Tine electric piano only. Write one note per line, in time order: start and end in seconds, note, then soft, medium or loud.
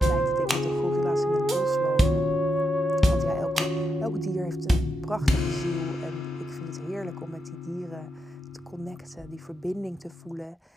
0.00 0.33 C#3 medium
0.00 0.34 C4 medium
0.00 0.35 D#4 medium
0.00 0.39 F4 medium
0.50 1.82 C#3 soft
0.50 1.83 C4 soft
0.50 1.83 D#4 soft
0.50 1.84 F4 medium
1.99 3.39 D#3 medium
1.99 3.40 C#4 medium
1.99 3.40 F4 medium
1.99 3.41 F#4 medium
3.57 5.08 D#3 medium
3.57 5.09 C#4 medium
3.57 5.10 F4 medium
3.57 5.10 F#4 medium
5.22 8.38 C#3 medium
5.27 8.43 C4 medium
5.32 8.48 D#4 medium
5.37 8.54 F4 medium